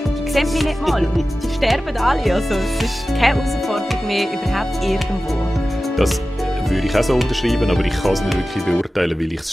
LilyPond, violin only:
\new Staff \with { instrumentName = "Violin" } { \time 4/4 \key e \dorian \tempo 4 = 109 d''4 r2 r8 fis''8 | e''4 a''8 fis''2~ fis''8~ | fis''2. r8 fis''8 | e''4 a''4 g''2 | }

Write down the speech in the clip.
Die sehen mich nicht mal und die sterben alle. Also es ist keine Herausforderung mehr überhaupt irgendwo. Das äh, würde ich auch so unterschreiben, aber ich kann es nicht wirklich beurteilen, weil ich das